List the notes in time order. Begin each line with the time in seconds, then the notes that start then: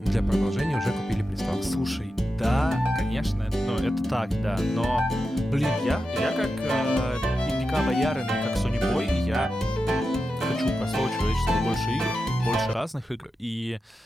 0.06 G1 G2
0.32 G3 B3 D4 G4
0.47 D4 G4
0.59 D2 D3 A5
0.73 G5
0.85 G3 B3 D4 G4
1.12 G1 G2
1.38 G3 B3 D4 G4
1.52 D4 G4
1.64 D2 F2
1.91 G2
2.18 A1 A2
2.43 C2 E3 A3 C4 E4
2.58 C4 E4
2.71 B1 B2 A5
2.85 G5
2.98 A1 A2
3.25 G1 G2
3.51 G3 B3 D4 G4
3.77 D2 F2
4.04 G2
4.31 A1 A2
4.57 E3 A3 C4 E4
4.83 E1 E2 A5
4.98 G5
5.10 E3 A3 C4 E4
5.25 C4 E4
5.37 A1 A2
5.62 E3 A3 C4 E4 C5 D5 A5
5.77 C4 E4 B4
5.89 E2 C5
6.06 D5
6.16 E3 A3 C4 E4 C5 E5 A5
6.31 C4 E4 D5
6.43 A1 A2 C5
6.59 D5
6.69 E3 A3 C4 E4 C5 E5 A5
6.84 C4 E4 D5
6.96 A1 A2 C5
7.11 C#5
7.22 B1 B2 A3 E4 C5 D5 A5
7.38 E5
7.48 C2 C3 E5
7.64 G5
7.75 E3 G3 C4 E4 C5 G5 A5
7.90 C4 E4 F#5
8.02 G1 B2 G5
8.17 F5
8.28 A2 C4 E4 C5 E5 G5
8.43 D5
8.55 G1 G2 B4
8.70 D5
8.81 G3 B3 D4 G4 D5 F5 G5
8.96 D4 G4 E5
9.08 D2 F2 D5
9.34 G2 B3 G4 D5 G5
9.50 B4
9.61 A1 A2 C5
9.76 A4
9.87 E3 A3 C4 E4 G4 C5 A5
10.02 C4 E4 B4
10.14 E1 E2 C5
10.29 B4
10.40 E3 A3 C4 E4 C5 D5 A5
10.55 C4 E4 D#5
10.67 A1 A2 E5
10.82 F5
10.93 E3 A3 C4 E4 C5 G5 A5
11.09 A5
11.20 E1 E2 C6
11.34 B5
11.47 E3 A3 C4 E4 C5 A5
11.61 G5
11.73 A1 A2 A5
11.99 E3 A3 C4 E4 C5 A5 D6
12.15 B5
12.27 B1 B2 C6
12.42 A5
12.53 A1 A2 A3 E4 C5 E5 A5
12.68 C5